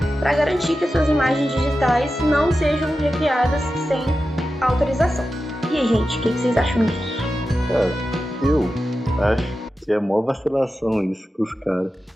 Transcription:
0.00 C#2 C#3 G#3 C#4 E4 G#4 F#6, kick, ride
0.33 E6, ride
0.49 C#4 E4 G#4, ride
0.60 E5, ride
0.64 D#5 D#6, snare
0.94 C#2 C#6, kick, ride
1.11 C#4 E4 G#4
1.26 C#3 E5, ride
1.57 C#2 G#3 C#4 E4 G#4 B5, kick, ride
1.88 G#3 C#4 E4 G#4 E5, snare, ride
2.19 C#2 G#3 C#4 E4 G#4 B5, ride
2.50 D#2 D#3 F#3 C#4 D#4 F#4 A#4 D#5 G#6, kick, ride
2.82 A#4 F#6, ride
2.98 D#2 C#4 D#4 A#4, ride
3.13 D#6, snare, ride
3.44 D#2 C#6, kick, ride
3.61 C#4 D#4 A#4
3.75 D#3, ride
4.06 D#2 F#3 C#4 D#4 A#4 A#5, kick, ride
4.38 F#3 C#4 D#4 A#4, snare, ride
4.69 B1 F#3 B3 D#4 A#4 A#5, kick, ride
5.00 B2 D#3 F#3 B3 D#4 A#4 G#6, kick, ride
5.32 F#6, ride
5.48 F#3 B3 D#4 A#4, ride
5.63 F#4 D#6, snare, ride
5.94 B1 A#4 C#6, kick, ride
6.11 F#3 B3 D#4 A#4
6.25 B2, ride
6.56 F#2 F#3 B3 D#4 A#4 B4 B5, kick, ride
6.77 A#4
6.87 F#3 B3 D#4 A#4, snare, ride
7.19 A#1 F#3 B3 D#4 A#4 C#5 B5, ride
7.46 C#5 G#6
7.50 B1 B2 D#3 F#3 B3 D#4 B4, kick, ride
7.81 F#6, ride
7.99 F#3 B3 D#4, ride
8.12 D#6, snare, ride
8.31 snare
8.44 B1 C#6, kick, ride
8.61 F#3 B3 D#4 A#4
8.75 B2, ride
8.93 ride
9.06 B2 F#3 B3 D#4 A#4 B5, kick, ride
9.24 kick
9.37 B1 F#3 B3 D#4 A#4, snare, ride

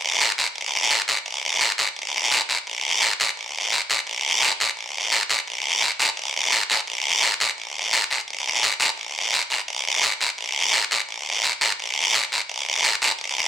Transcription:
0.21 short guiro
0.38 short guiro
0.56 long guiro
0.91 short guiro
1.08 short guiro
1.26 long guiro
1.61 short guiro
1.78 short guiro
1.96 long guiro
2.31 short guiro
2.49 short guiro
2.67 long guiro
3.02 short guiro
3.20 short guiro
3.37 long guiro
3.72 short guiro
3.90 short guiro
4.07 long guiro
4.42 short guiro
4.60 short guiro
4.77 long guiro
5.12 short guiro
5.30 short guiro
5.47 long guiro
5.82 short guiro
6.00 short guiro
6.17 long guiro
6.52 short guiro
6.70 short guiro
6.87 long guiro
7.23 short guiro
7.40 short guiro
7.58 long guiro
7.93 short guiro
8.10 short guiro
8.28 long guiro
8.63 short guiro
8.80 short guiro
8.98 long guiro
9.33 short guiro
9.50 short guiro
9.68 long guiro
10.03 short guiro
10.21 short guiro
10.38 long guiro
10.73 short guiro
10.91 short guiro
11.09 long guiro
11.44 short guiro
11.61 short guiro
11.80 long guiro
12.14 short guiro
12.32 short guiro
12.49 long guiro
12.84 short guiro
13.02 short guiro
13.19 long guiro

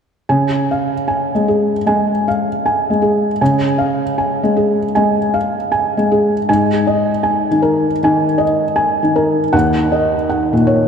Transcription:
0.29 C#3 G#5
0.71 F5
1.08 G#5
1.35 G#3
1.48 G#4
1.86 G#3 G#5
2.28 F5
2.66 G#5
2.90 G#3
3.02 G#4
3.41 C#3 G#5
3.78 F5
4.18 G#5
4.43 G#3
4.57 G#4
4.95 G#3 G#5
5.34 F5
5.72 G#5
5.97 G#3
6.12 G#4
6.49 G#2 G#5
6.87 D#5
7.23 G#5
7.51 D#3
7.62 A#4
8.03 D#3 G#5
8.38 D#5
8.76 G#5
9.03 D#3
9.16 A#4
9.53 D#2 F#5
9.92 D#5
10.29 F#5
10.53 A#2
10.67 C#5

